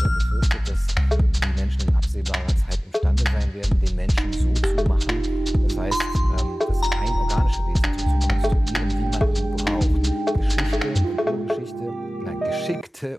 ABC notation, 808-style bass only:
X:1
M:4/4
L:1/16
Q:"Swing 16ths" 1/4=131
K:Cm
V:1 name="808-style bass" clef=bass
z6 F,,,2 C,,8- | C,,6 F,,,2 z2 C,,4 z F,,, | z6 B,,,2 F,,,8- | F,,,6 B,,,2 z2 F,,,4 E,,,2 |
F,,,6 C,,2 G,,,8- | G,,,6 C,,2 z2 G,,,4 z F,, | z16 |]